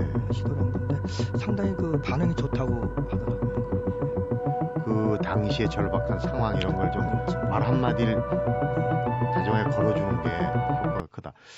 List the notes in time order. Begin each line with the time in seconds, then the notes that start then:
Already playing: G1 B4
0.00 G2
0.15 B2
0.30 B2
0.45 B2
0.60 G2
0.75 G2
0.90 D3
1.04 G2
1.19 B2
1.34 B2
1.49 B2
1.64 G2
1.79 G2
1.94 D3
2.08 G2
2.23 B2
2.38 B2
2.53 B2
2.68 G2
2.82 G2
2.97 D3
3.12 G2
3.27 B2
3.42 B2
3.57 B2
3.72 G2
3.87 G2
4.02 D3
4.17 G2
4.31 B1 B2 F#5
4.46 D3
4.61 E3
4.76 E3
4.90 B2 E5
5.05 B2
5.20 F#3 D5
5.35 B2
5.50 D3
5.65 E3
5.80 E3
5.95 B2
6.09 B2 E5
6.24 F#3
6.39 B2
6.54 D3
6.68 E3 F#5
6.83 E3
6.98 B2
7.13 B2
7.28 F#3 E5
7.43 B2
7.58 D3 D5
7.73 E3
7.87 E3
8.02 B2
8.17 B2
8.32 F#3
8.47 B2 F#5
8.62 D3
8.77 E3
8.91 E3
9.06 B2 A5
9.21 B2
9.36 F#3
9.51 B2
9.66 D3 D5
9.81 E3
9.95 E3
10.10 B2
10.25 B2 F#5
10.40 F#3
10.55 B2
10.69 D3
10.84 E3 D5